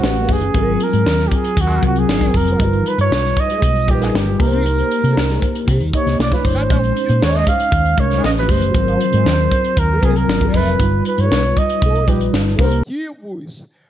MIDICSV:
0, 0, Header, 1, 5, 480
1, 0, Start_track
1, 0, Tempo, 512383
1, 511, Time_signature, 4, 2, 24, 8
1, 12024, End_track
2, 0, Start_track
2, 0, Title_t, "Flugelhorn"
2, 0, Program_c, 0, 56
2, 0, Note_on_c, 0, 66, 78
2, 304, Note_on_c, 0, 68, 88
2, 318, Note_off_c, 0, 66, 0
2, 782, Note_on_c, 0, 70, 85
2, 796, Note_off_c, 0, 68, 0
2, 1194, Note_on_c, 0, 67, 51
2, 1208, Note_off_c, 0, 70, 0
2, 1265, Note_on_c, 0, 68, 83
2, 1279, Note_off_c, 0, 67, 0
2, 1507, Note_on_c, 0, 66, 87
2, 1521, Note_off_c, 0, 68, 0
2, 1730, Note_off_c, 0, 66, 0
2, 1745, Note_on_c, 0, 66, 86
2, 1862, Note_on_c, 0, 68, 89
2, 1876, Note_off_c, 0, 66, 0
2, 2217, Note_on_c, 0, 70, 89
2, 2231, Note_off_c, 0, 68, 0
2, 2699, Note_on_c, 0, 71, 84
2, 2713, Note_off_c, 0, 70, 0
2, 2806, Note_off_c, 0, 71, 0
2, 2820, Note_on_c, 0, 73, 106
2, 3184, Note_on_c, 0, 75, 111
2, 3198, Note_off_c, 0, 73, 0
2, 3661, Note_on_c, 0, 67, 94
2, 3675, Note_off_c, 0, 75, 0
2, 3781, Note_on_c, 0, 68, 80
2, 3795, Note_off_c, 0, 67, 0
2, 3899, Note_on_c, 0, 67, 81
2, 3913, Note_off_c, 0, 68, 0
2, 4139, Note_on_c, 0, 70, 87
2, 4153, Note_off_c, 0, 67, 0
2, 5314, Note_off_c, 0, 70, 0
2, 5571, Note_on_c, 0, 73, 83
2, 5787, Note_off_c, 0, 73, 0
2, 5813, Note_on_c, 0, 74, 87
2, 5934, Note_on_c, 0, 71, 82
2, 5948, Note_off_c, 0, 74, 0
2, 6048, Note_on_c, 0, 72, 88
2, 6062, Note_off_c, 0, 71, 0
2, 6777, Note_on_c, 0, 73, 91
2, 6791, Note_off_c, 0, 72, 0
2, 6893, Note_on_c, 0, 75, 86
2, 6907, Note_off_c, 0, 73, 0
2, 7009, Note_on_c, 0, 77, 100
2, 7023, Note_off_c, 0, 75, 0
2, 7494, Note_on_c, 0, 73, 93
2, 7508, Note_off_c, 0, 77, 0
2, 7724, Note_off_c, 0, 73, 0
2, 7731, Note_on_c, 0, 75, 88
2, 7781, Note_off_c, 0, 75, 0
2, 7854, Note_on_c, 0, 71, 83
2, 7968, Note_on_c, 0, 72, 88
2, 7982, Note_off_c, 0, 71, 0
2, 9170, Note_on_c, 0, 70, 90
2, 9184, Note_off_c, 0, 72, 0
2, 9411, Note_on_c, 0, 68, 81
2, 9425, Note_off_c, 0, 70, 0
2, 9529, Note_on_c, 0, 70, 86
2, 9543, Note_off_c, 0, 68, 0
2, 9881, Note_off_c, 0, 70, 0
2, 9888, Note_on_c, 0, 71, 87
2, 10327, Note_off_c, 0, 71, 0
2, 10372, Note_on_c, 0, 71, 83
2, 10497, Note_on_c, 0, 73, 94
2, 10511, Note_off_c, 0, 71, 0
2, 10853, Note_on_c, 0, 75, 91
2, 10867, Note_off_c, 0, 73, 0
2, 11333, Note_on_c, 0, 67, 66
2, 11347, Note_off_c, 0, 75, 0
2, 11442, Note_off_c, 0, 67, 0
2, 11810, Note_on_c, 0, 70, 81
2, 12024, Note_off_c, 0, 70, 0
2, 12024, End_track
3, 0, Start_track
3, 0, Title_t, "Tine electric piano"
3, 0, Program_c, 1, 4
3, 0, Control_c, 1, 64, 127
3, 31, Note_on_c, 1, 57, 78
3, 35, Note_on_c, 1, 61, 59
3, 38, Note_on_c, 1, 67, 65
3, 43, Note_on_c, 1, 71, 76
3, 44, Control_c, 1, 64, 0
3, 200, Control_c, 1, 64, 127
3, 415, Note_off_c, 1, 57, 0
3, 417, Note_off_c, 1, 61, 0
3, 419, Note_off_c, 1, 67, 0
3, 421, Note_off_c, 1, 71, 0
3, 516, Note_on_c, 1, 54, 67
3, 517, Note_on_c, 1, 60, 61
3, 520, Note_on_c, 1, 65, 58
3, 522, Control_c, 1, 64, 0
3, 526, Note_on_c, 1, 70, 80
3, 681, Control_c, 1, 64, 127
3, 1093, Note_off_c, 1, 54, 0
3, 1094, Note_off_c, 1, 60, 0
3, 1096, Note_off_c, 1, 65, 0
3, 1099, Note_off_c, 1, 70, 0
3, 1704, Note_on_c, 1, 54, 67
3, 1705, Note_on_c, 1, 60, 66
3, 1712, Note_on_c, 1, 65, 59
3, 1716, Note_on_c, 1, 70, 72
3, 2143, Note_off_c, 1, 54, 0
3, 2144, Note_off_c, 1, 60, 0
3, 2147, Note_off_c, 1, 65, 0
3, 2149, Note_off_c, 1, 70, 0
3, 2422, Note_on_c, 1, 55, 68
3, 2425, Note_on_c, 1, 63, 66
3, 2430, Note_on_c, 1, 65, 64
3, 2437, Note_on_c, 1, 71, 73
3, 2444, Control_c, 1, 64, 0
3, 2621, Control_c, 1, 64, 127
3, 3007, Note_off_c, 1, 55, 0
3, 3009, Note_off_c, 1, 63, 0
3, 3011, Note_off_c, 1, 65, 0
3, 3015, Note_off_c, 1, 71, 0
3, 3624, Note_on_c, 1, 55, 69
3, 3630, Note_on_c, 1, 63, 61
3, 3634, Note_on_c, 1, 65, 58
3, 3636, Note_on_c, 1, 70, 53
3, 3693, Note_off_c, 1, 70, 0
3, 3695, Note_on_c, 1, 71, 72
3, 4064, Note_off_c, 1, 55, 0
3, 4067, Note_off_c, 1, 63, 0
3, 4069, Note_off_c, 1, 65, 0
3, 4099, Note_off_c, 1, 71, 0
3, 4117, Note_on_c, 1, 58, 76
3, 4122, Note_on_c, 1, 63, 60
3, 4123, Note_on_c, 1, 67, 65
3, 4126, Control_c, 1, 64, 0
3, 4127, Note_on_c, 1, 71, 63
3, 4178, Note_off_c, 1, 71, 0
3, 4186, Note_on_c, 1, 72, 85
3, 4314, Control_c, 1, 64, 127
3, 4884, Note_off_c, 1, 58, 0
3, 4887, Note_off_c, 1, 63, 0
3, 4887, Note_off_c, 1, 67, 0
3, 4918, Note_off_c, 1, 72, 0
3, 5562, Note_on_c, 1, 58, 65
3, 5565, Note_on_c, 1, 63, 59
3, 5570, Note_on_c, 1, 67, 58
3, 5572, Note_on_c, 1, 75, 70
3, 5798, Note_off_c, 1, 58, 0
3, 5799, Note_on_c, 1, 57, 74
3, 5800, Note_off_c, 1, 63, 0
3, 5802, Note_off_c, 1, 67, 0
3, 5803, Note_off_c, 1, 75, 0
3, 5803, Note_on_c, 1, 62, 60
3, 5806, Control_c, 1, 64, 0
3, 5809, Note_on_c, 1, 64, 64
3, 5813, Note_on_c, 1, 73, 77
3, 5976, Control_c, 1, 64, 127
3, 6181, Note_off_c, 1, 57, 0
3, 6183, Note_off_c, 1, 62, 0
3, 6186, Note_off_c, 1, 64, 0
3, 6188, Note_off_c, 1, 73, 0
3, 6275, Note_on_c, 1, 56, 69
3, 6280, Note_on_c, 1, 61, 55
3, 6285, Note_on_c, 1, 63, 61
3, 6286, Control_c, 1, 64, 0
3, 6288, Note_on_c, 1, 72, 69
3, 6425, Control_c, 1, 64, 127
3, 6854, Note_off_c, 1, 56, 0
3, 6857, Note_off_c, 1, 61, 0
3, 6859, Note_off_c, 1, 63, 0
3, 6861, Note_off_c, 1, 72, 0
3, 7473, Note_on_c, 1, 56, 61
3, 7479, Note_on_c, 1, 61, 60
3, 7484, Note_on_c, 1, 63, 58
3, 7488, Note_on_c, 1, 70, 73
3, 7707, Note_off_c, 1, 61, 0
3, 7714, Note_off_c, 1, 56, 0
3, 7714, Note_on_c, 1, 57, 79
3, 7718, Note_on_c, 1, 61, 66
3, 7719, Note_off_c, 1, 63, 0
3, 7719, Note_on_c, 1, 67, 68
3, 7721, Note_off_c, 1, 70, 0
3, 7725, Note_on_c, 1, 71, 74
3, 7727, Control_c, 1, 64, 0
3, 7895, Control_c, 1, 64, 127
3, 8098, Note_off_c, 1, 57, 0
3, 8100, Note_off_c, 1, 61, 0
3, 8101, Note_off_c, 1, 67, 0
3, 8104, Note_off_c, 1, 71, 0
3, 8190, Note_on_c, 1, 54, 67
3, 8196, Note_on_c, 1, 60, 56
3, 8198, Note_on_c, 1, 65, 58
3, 8202, Note_on_c, 1, 70, 72
3, 8206, Control_c, 1, 64, 0
3, 8346, Control_c, 1, 64, 127
3, 8771, Note_off_c, 1, 54, 0
3, 8774, Note_off_c, 1, 60, 0
3, 8775, Note_off_c, 1, 65, 0
3, 8777, Note_off_c, 1, 70, 0
3, 9383, Note_on_c, 1, 54, 64
3, 9386, Note_on_c, 1, 60, 60
3, 9391, Note_on_c, 1, 65, 59
3, 9396, Note_on_c, 1, 70, 81
3, 9822, Note_off_c, 1, 54, 0
3, 9824, Note_off_c, 1, 60, 0
3, 9826, Note_off_c, 1, 65, 0
3, 9829, Note_off_c, 1, 70, 0
3, 10103, Note_on_c, 1, 55, 70
3, 10105, Note_on_c, 1, 63, 68
3, 10110, Note_on_c, 1, 65, 66
3, 10114, Note_on_c, 1, 71, 78
3, 10127, Control_c, 1, 64, 0
3, 10262, Control_c, 1, 64, 127
3, 10687, Note_off_c, 1, 55, 0
3, 10688, Note_off_c, 1, 63, 0
3, 10690, Note_off_c, 1, 65, 0
3, 10692, Note_off_c, 1, 71, 0
3, 11308, Note_on_c, 1, 55, 66
3, 11312, Note_on_c, 1, 63, 62
3, 11316, Note_on_c, 1, 65, 61
3, 11321, Note_on_c, 1, 71, 77
3, 11744, Note_off_c, 1, 55, 0
3, 11746, Note_off_c, 1, 63, 0
3, 11748, Note_off_c, 1, 65, 0
3, 11750, Note_off_c, 1, 71, 0
3, 11783, Note_on_c, 1, 58, 73
3, 11789, Note_on_c, 1, 61, 56
3, 11792, Note_on_c, 1, 67, 67
3, 11797, Note_on_c, 1, 72, 78
3, 11804, Control_c, 1, 64, 0
3, 11845, Note_on_c, 1, 63, 67
3, 11848, Note_off_c, 1, 61, 0
3, 11944, Control_c, 1, 64, 127
3, 12024, Note_off_c, 1, 58, 0
3, 12024, Note_off_c, 1, 63, 0
3, 12024, Note_off_c, 1, 67, 0
3, 12024, Note_off_c, 1, 72, 0
3, 12024, End_track
4, 0, Start_track
4, 0, Title_t, "Fingered electric bass"
4, 0, Program_c, 2, 33
4, 30, Note_on_c, 2, 33, 93
4, 269, Note_off_c, 2, 33, 0
4, 269, Note_on_c, 2, 30, 90
4, 465, Note_off_c, 2, 30, 0
4, 511, Note_on_c, 2, 32, 90
4, 706, Note_off_c, 2, 32, 0
4, 875, Note_on_c, 2, 44, 85
4, 971, Note_off_c, 2, 44, 0
4, 989, Note_on_c, 2, 39, 76
4, 1185, Note_off_c, 2, 39, 0
4, 1471, Note_on_c, 2, 39, 90
4, 1666, Note_off_c, 2, 39, 0
4, 1711, Note_on_c, 2, 36, 95
4, 1907, Note_off_c, 2, 36, 0
4, 1952, Note_on_c, 2, 32, 82
4, 2147, Note_off_c, 2, 32, 0
4, 2194, Note_on_c, 2, 29, 83
4, 2388, Note_off_c, 2, 29, 0
4, 2433, Note_on_c, 2, 31, 90
4, 2628, Note_off_c, 2, 31, 0
4, 2794, Note_on_c, 2, 43, 97
4, 2891, Note_off_c, 2, 43, 0
4, 2914, Note_on_c, 2, 35, 83
4, 3108, Note_off_c, 2, 35, 0
4, 3394, Note_on_c, 2, 35, 101
4, 3638, Note_off_c, 2, 35, 0
4, 3638, Note_on_c, 2, 34, 83
4, 3831, Note_off_c, 2, 34, 0
4, 3881, Note_on_c, 2, 31, 88
4, 4073, Note_off_c, 2, 31, 0
4, 4121, Note_on_c, 2, 36, 98
4, 4508, Note_off_c, 2, 36, 0
4, 4719, Note_on_c, 2, 48, 80
4, 4815, Note_off_c, 2, 48, 0
4, 4840, Note_on_c, 2, 36, 86
4, 5033, Note_off_c, 2, 36, 0
4, 5320, Note_on_c, 2, 48, 110
4, 5415, Note_off_c, 2, 48, 0
4, 5436, Note_on_c, 2, 39, 74
4, 5533, Note_off_c, 2, 39, 0
4, 5681, Note_on_c, 2, 36, 80
4, 5776, Note_off_c, 2, 36, 0
4, 5800, Note_on_c, 2, 35, 87
4, 5895, Note_off_c, 2, 35, 0
4, 6041, Note_on_c, 2, 30, 93
4, 6164, Note_off_c, 2, 30, 0
4, 6164, Note_on_c, 2, 32, 77
4, 6258, Note_off_c, 2, 32, 0
4, 6279, Note_on_c, 2, 34, 90
4, 6472, Note_off_c, 2, 34, 0
4, 6645, Note_on_c, 2, 46, 86
4, 6739, Note_off_c, 2, 46, 0
4, 6766, Note_on_c, 2, 39, 92
4, 6956, Note_off_c, 2, 39, 0
4, 7235, Note_on_c, 2, 39, 91
4, 7430, Note_off_c, 2, 39, 0
4, 7472, Note_on_c, 2, 36, 88
4, 7668, Note_off_c, 2, 36, 0
4, 7719, Note_on_c, 2, 33, 107
4, 7953, Note_off_c, 2, 33, 0
4, 7953, Note_on_c, 2, 30, 81
4, 8149, Note_off_c, 2, 30, 0
4, 8192, Note_on_c, 2, 32, 93
4, 8388, Note_off_c, 2, 32, 0
4, 8558, Note_on_c, 2, 44, 81
4, 8654, Note_off_c, 2, 44, 0
4, 8671, Note_on_c, 2, 39, 93
4, 8867, Note_off_c, 2, 39, 0
4, 9154, Note_on_c, 2, 39, 89
4, 9348, Note_off_c, 2, 39, 0
4, 9395, Note_on_c, 2, 36, 94
4, 9589, Note_off_c, 2, 36, 0
4, 9631, Note_on_c, 2, 32, 90
4, 9827, Note_off_c, 2, 32, 0
4, 9876, Note_on_c, 2, 29, 84
4, 10070, Note_off_c, 2, 29, 0
4, 10114, Note_on_c, 2, 31, 96
4, 10309, Note_off_c, 2, 31, 0
4, 10476, Note_on_c, 2, 43, 96
4, 10572, Note_off_c, 2, 43, 0
4, 10596, Note_on_c, 2, 35, 87
4, 10789, Note_off_c, 2, 35, 0
4, 11073, Note_on_c, 2, 35, 88
4, 11315, Note_off_c, 2, 35, 0
4, 11315, Note_on_c, 2, 34, 98
4, 11508, Note_off_c, 2, 34, 0
4, 11552, Note_on_c, 2, 31, 93
4, 11746, Note_off_c, 2, 31, 0
4, 11794, Note_on_c, 2, 36, 96
4, 12024, Note_off_c, 2, 36, 0
4, 12024, End_track
5, 0, Start_track
5, 0, Title_t, "Drums"
5, 33, Note_on_c, 9, 38, 107
5, 127, Note_off_c, 9, 38, 0
5, 145, Note_on_c, 9, 42, 30
5, 238, Note_off_c, 9, 42, 0
5, 262, Note_on_c, 9, 46, 63
5, 269, Note_on_c, 9, 36, 79
5, 356, Note_off_c, 9, 46, 0
5, 363, Note_off_c, 9, 36, 0
5, 387, Note_on_c, 9, 42, 45
5, 480, Note_off_c, 9, 42, 0
5, 508, Note_on_c, 9, 42, 79
5, 510, Note_on_c, 9, 36, 101
5, 602, Note_off_c, 9, 42, 0
5, 604, Note_off_c, 9, 36, 0
5, 751, Note_on_c, 9, 42, 66
5, 845, Note_off_c, 9, 42, 0
5, 870, Note_on_c, 9, 42, 49
5, 964, Note_off_c, 9, 42, 0
5, 997, Note_on_c, 9, 38, 108
5, 1091, Note_off_c, 9, 38, 0
5, 1119, Note_on_c, 9, 38, 35
5, 1212, Note_off_c, 9, 38, 0
5, 1232, Note_on_c, 9, 36, 75
5, 1234, Note_on_c, 9, 42, 63
5, 1326, Note_off_c, 9, 36, 0
5, 1327, Note_off_c, 9, 42, 0
5, 1351, Note_on_c, 9, 42, 57
5, 1445, Note_off_c, 9, 42, 0
5, 1470, Note_on_c, 9, 36, 97
5, 1474, Note_on_c, 9, 42, 105
5, 1563, Note_off_c, 9, 36, 0
5, 1568, Note_off_c, 9, 42, 0
5, 1592, Note_on_c, 9, 42, 30
5, 1686, Note_off_c, 9, 42, 0
5, 1711, Note_on_c, 9, 42, 61
5, 1712, Note_on_c, 9, 36, 74
5, 1804, Note_off_c, 9, 42, 0
5, 1805, Note_off_c, 9, 36, 0
5, 1834, Note_on_c, 9, 42, 44
5, 1928, Note_off_c, 9, 42, 0
5, 1960, Note_on_c, 9, 38, 97
5, 2053, Note_off_c, 9, 38, 0
5, 2071, Note_on_c, 9, 36, 70
5, 2072, Note_on_c, 9, 42, 34
5, 2083, Note_on_c, 9, 38, 29
5, 2165, Note_off_c, 9, 36, 0
5, 2166, Note_off_c, 9, 42, 0
5, 2176, Note_off_c, 9, 38, 0
5, 2194, Note_on_c, 9, 36, 74
5, 2194, Note_on_c, 9, 46, 64
5, 2287, Note_off_c, 9, 36, 0
5, 2288, Note_off_c, 9, 46, 0
5, 2316, Note_on_c, 9, 42, 50
5, 2410, Note_off_c, 9, 42, 0
5, 2434, Note_on_c, 9, 36, 115
5, 2435, Note_on_c, 9, 42, 87
5, 2528, Note_off_c, 9, 36, 0
5, 2529, Note_off_c, 9, 42, 0
5, 2557, Note_on_c, 9, 42, 30
5, 2651, Note_off_c, 9, 42, 0
5, 2679, Note_on_c, 9, 42, 70
5, 2773, Note_off_c, 9, 42, 0
5, 2797, Note_on_c, 9, 42, 55
5, 2890, Note_off_c, 9, 42, 0
5, 2925, Note_on_c, 9, 38, 105
5, 3018, Note_off_c, 9, 38, 0
5, 3045, Note_on_c, 9, 38, 33
5, 3139, Note_off_c, 9, 38, 0
5, 3155, Note_on_c, 9, 36, 74
5, 3156, Note_on_c, 9, 42, 60
5, 3248, Note_off_c, 9, 36, 0
5, 3250, Note_off_c, 9, 42, 0
5, 3277, Note_on_c, 9, 42, 59
5, 3371, Note_off_c, 9, 42, 0
5, 3394, Note_on_c, 9, 36, 104
5, 3401, Note_on_c, 9, 42, 98
5, 3488, Note_off_c, 9, 36, 0
5, 3495, Note_off_c, 9, 42, 0
5, 3518, Note_on_c, 9, 42, 30
5, 3612, Note_off_c, 9, 42, 0
5, 3636, Note_on_c, 9, 36, 86
5, 3638, Note_on_c, 9, 42, 64
5, 3730, Note_off_c, 9, 36, 0
5, 3732, Note_off_c, 9, 42, 0
5, 3764, Note_on_c, 9, 42, 45
5, 3772, Note_on_c, 9, 38, 36
5, 3858, Note_off_c, 9, 42, 0
5, 3866, Note_off_c, 9, 38, 0
5, 3891, Note_on_c, 9, 38, 109
5, 3985, Note_off_c, 9, 38, 0
5, 4120, Note_on_c, 9, 36, 102
5, 4125, Note_on_c, 9, 46, 63
5, 4214, Note_off_c, 9, 36, 0
5, 4219, Note_off_c, 9, 46, 0
5, 4246, Note_on_c, 9, 42, 46
5, 4339, Note_off_c, 9, 42, 0
5, 4365, Note_on_c, 9, 42, 75
5, 4459, Note_off_c, 9, 42, 0
5, 4484, Note_on_c, 9, 42, 30
5, 4578, Note_off_c, 9, 42, 0
5, 4602, Note_on_c, 9, 42, 59
5, 4696, Note_off_c, 9, 42, 0
5, 4724, Note_on_c, 9, 42, 51
5, 4818, Note_off_c, 9, 42, 0
5, 4847, Note_on_c, 9, 38, 107
5, 4941, Note_off_c, 9, 38, 0
5, 4969, Note_on_c, 9, 38, 31
5, 5063, Note_off_c, 9, 38, 0
5, 5080, Note_on_c, 9, 36, 66
5, 5085, Note_on_c, 9, 42, 60
5, 5174, Note_off_c, 9, 36, 0
5, 5179, Note_off_c, 9, 42, 0
5, 5202, Note_on_c, 9, 42, 58
5, 5296, Note_off_c, 9, 42, 0
5, 5318, Note_on_c, 9, 36, 99
5, 5325, Note_on_c, 9, 42, 91
5, 5412, Note_off_c, 9, 36, 0
5, 5419, Note_off_c, 9, 42, 0
5, 5440, Note_on_c, 9, 42, 35
5, 5533, Note_off_c, 9, 42, 0
5, 5560, Note_on_c, 9, 36, 82
5, 5560, Note_on_c, 9, 42, 66
5, 5653, Note_off_c, 9, 36, 0
5, 5654, Note_off_c, 9, 42, 0
5, 5685, Note_on_c, 9, 42, 47
5, 5693, Note_on_c, 9, 38, 36
5, 5779, Note_off_c, 9, 42, 0
5, 5787, Note_off_c, 9, 38, 0
5, 5810, Note_on_c, 9, 38, 109
5, 5904, Note_off_c, 9, 38, 0
5, 5918, Note_on_c, 9, 36, 78
5, 5920, Note_on_c, 9, 42, 31
5, 5931, Note_on_c, 9, 38, 29
5, 6011, Note_off_c, 9, 36, 0
5, 6014, Note_off_c, 9, 42, 0
5, 6025, Note_off_c, 9, 38, 0
5, 6040, Note_on_c, 9, 36, 84
5, 6041, Note_on_c, 9, 46, 61
5, 6134, Note_off_c, 9, 36, 0
5, 6135, Note_off_c, 9, 46, 0
5, 6161, Note_on_c, 9, 42, 47
5, 6255, Note_off_c, 9, 42, 0
5, 6279, Note_on_c, 9, 36, 101
5, 6280, Note_on_c, 9, 42, 86
5, 6373, Note_off_c, 9, 36, 0
5, 6374, Note_off_c, 9, 42, 0
5, 6405, Note_on_c, 9, 42, 34
5, 6498, Note_off_c, 9, 42, 0
5, 6525, Note_on_c, 9, 42, 68
5, 6618, Note_off_c, 9, 42, 0
5, 6638, Note_on_c, 9, 42, 53
5, 6732, Note_off_c, 9, 42, 0
5, 6768, Note_on_c, 9, 38, 110
5, 6861, Note_off_c, 9, 38, 0
5, 6885, Note_on_c, 9, 38, 31
5, 6979, Note_off_c, 9, 38, 0
5, 6997, Note_on_c, 9, 36, 75
5, 7001, Note_on_c, 9, 42, 66
5, 7090, Note_off_c, 9, 36, 0
5, 7095, Note_off_c, 9, 42, 0
5, 7118, Note_on_c, 9, 42, 57
5, 7212, Note_off_c, 9, 42, 0
5, 7233, Note_on_c, 9, 36, 104
5, 7238, Note_on_c, 9, 42, 91
5, 7327, Note_off_c, 9, 36, 0
5, 7331, Note_off_c, 9, 42, 0
5, 7355, Note_on_c, 9, 42, 35
5, 7448, Note_off_c, 9, 42, 0
5, 7469, Note_on_c, 9, 42, 60
5, 7473, Note_on_c, 9, 36, 81
5, 7563, Note_off_c, 9, 42, 0
5, 7566, Note_off_c, 9, 36, 0
5, 7595, Note_on_c, 9, 42, 47
5, 7603, Note_on_c, 9, 38, 33
5, 7688, Note_off_c, 9, 42, 0
5, 7696, Note_off_c, 9, 38, 0
5, 7723, Note_on_c, 9, 38, 97
5, 7816, Note_off_c, 9, 38, 0
5, 7836, Note_on_c, 9, 42, 33
5, 7847, Note_on_c, 9, 38, 29
5, 7930, Note_off_c, 9, 42, 0
5, 7941, Note_off_c, 9, 38, 0
5, 7950, Note_on_c, 9, 46, 66
5, 7953, Note_on_c, 9, 36, 84
5, 8044, Note_off_c, 9, 46, 0
5, 8047, Note_off_c, 9, 36, 0
5, 8073, Note_on_c, 9, 42, 51
5, 8167, Note_off_c, 9, 42, 0
5, 8192, Note_on_c, 9, 36, 109
5, 8192, Note_on_c, 9, 42, 91
5, 8286, Note_off_c, 9, 36, 0
5, 8286, Note_off_c, 9, 42, 0
5, 8317, Note_on_c, 9, 42, 31
5, 8410, Note_off_c, 9, 42, 0
5, 8435, Note_on_c, 9, 42, 73
5, 8529, Note_off_c, 9, 42, 0
5, 8551, Note_on_c, 9, 42, 52
5, 8644, Note_off_c, 9, 42, 0
5, 8678, Note_on_c, 9, 38, 106
5, 8772, Note_off_c, 9, 38, 0
5, 8914, Note_on_c, 9, 36, 76
5, 8917, Note_on_c, 9, 42, 66
5, 9007, Note_off_c, 9, 36, 0
5, 9011, Note_off_c, 9, 42, 0
5, 9035, Note_on_c, 9, 42, 50
5, 9128, Note_off_c, 9, 42, 0
5, 9152, Note_on_c, 9, 36, 95
5, 9156, Note_on_c, 9, 42, 97
5, 9246, Note_off_c, 9, 36, 0
5, 9250, Note_off_c, 9, 42, 0
5, 9393, Note_on_c, 9, 36, 80
5, 9393, Note_on_c, 9, 42, 65
5, 9487, Note_off_c, 9, 36, 0
5, 9487, Note_off_c, 9, 42, 0
5, 9517, Note_on_c, 9, 42, 48
5, 9611, Note_off_c, 9, 42, 0
5, 9644, Note_on_c, 9, 38, 110
5, 9737, Note_off_c, 9, 38, 0
5, 9752, Note_on_c, 9, 36, 79
5, 9846, Note_off_c, 9, 36, 0
5, 9871, Note_on_c, 9, 46, 59
5, 9874, Note_on_c, 9, 36, 73
5, 9965, Note_off_c, 9, 46, 0
5, 9968, Note_off_c, 9, 36, 0
5, 9997, Note_on_c, 9, 42, 52
5, 10091, Note_off_c, 9, 42, 0
5, 10114, Note_on_c, 9, 36, 108
5, 10114, Note_on_c, 9, 42, 87
5, 10207, Note_off_c, 9, 36, 0
5, 10208, Note_off_c, 9, 42, 0
5, 10353, Note_on_c, 9, 42, 69
5, 10447, Note_off_c, 9, 42, 0
5, 10472, Note_on_c, 9, 42, 49
5, 10566, Note_off_c, 9, 42, 0
5, 10602, Note_on_c, 9, 38, 108
5, 10696, Note_off_c, 9, 38, 0
5, 10720, Note_on_c, 9, 42, 34
5, 10813, Note_off_c, 9, 42, 0
5, 10836, Note_on_c, 9, 36, 70
5, 10839, Note_on_c, 9, 42, 62
5, 10930, Note_off_c, 9, 36, 0
5, 10933, Note_off_c, 9, 42, 0
5, 10955, Note_on_c, 9, 42, 55
5, 11049, Note_off_c, 9, 42, 0
5, 11073, Note_on_c, 9, 36, 107
5, 11077, Note_on_c, 9, 42, 94
5, 11167, Note_off_c, 9, 36, 0
5, 11171, Note_off_c, 9, 42, 0
5, 11197, Note_on_c, 9, 42, 33
5, 11291, Note_off_c, 9, 42, 0
5, 11313, Note_on_c, 9, 42, 67
5, 11314, Note_on_c, 9, 36, 78
5, 11407, Note_off_c, 9, 36, 0
5, 11407, Note_off_c, 9, 42, 0
5, 11435, Note_on_c, 9, 42, 46
5, 11529, Note_off_c, 9, 42, 0
5, 11560, Note_on_c, 9, 38, 103
5, 11654, Note_off_c, 9, 38, 0
5, 11674, Note_on_c, 9, 42, 32
5, 11685, Note_on_c, 9, 38, 27
5, 11768, Note_off_c, 9, 42, 0
5, 11779, Note_off_c, 9, 38, 0
5, 11791, Note_on_c, 9, 46, 66
5, 11793, Note_on_c, 9, 36, 98
5, 11885, Note_off_c, 9, 46, 0
5, 11886, Note_off_c, 9, 36, 0
5, 11911, Note_on_c, 9, 42, 48
5, 12005, Note_off_c, 9, 42, 0
5, 12024, End_track
0, 0, End_of_file